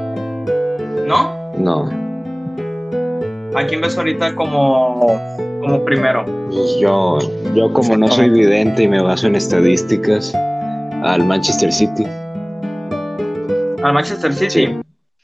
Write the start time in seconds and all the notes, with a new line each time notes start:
Already playing: A2 C4 E4 E5
0.16 E4 C5
0.47 D3 B4
0.79 A3 F4 A4
0.97 C5
1.14 E3 E5
1.53 C4
1.90 A3
2.25 C4
2.57 E3 G#4
2.92 G#3 B3 B4
3.21 A2 A4
3.52 E3 B4
3.68 D5
3.84 A3 C4 C5
4.14 A3
4.45 A3 C4 D5
4.76 E3
5.08 B2 E5
5.38 B3 A4
5.68 G#3 D4 B4
5.97 G#3 D5
6.27 G#3 D4 G#4
6.56 B3 B4
6.85 A2 A4
7.14 E3
7.45 A3 C4 C5
7.77 A3
8.06 A3 C4 D5
8.36 E3
8.65 C3 E5
8.94 C4 G4
9.22 A3 E4 A4
9.50 A3 C5
9.62 B4
9.76 A3 E4 A4
10.05 C4
10.34 D3 F5
10.61 A3
10.91 A3 D4
11.20 D4 A5
11.48 A3 D4 F5
11.78 A3
12.04 E3 E5
12.35 G#3
12.62 G#3 D4
12.91 D4 D5
13.19 G#3 D4 G#4
13.35 A4
13.49 G#3 B4
13.78 F3 A4
14.07 C4 F4
14.36 D3 C5
14.66 A#3 F4 A#4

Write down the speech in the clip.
¿No? No. ¿A quién ves ahorita como, como primero? Pues yo, yo como no soy vidente y me baso en estadísticas, al Manchester City. Al Manchester City.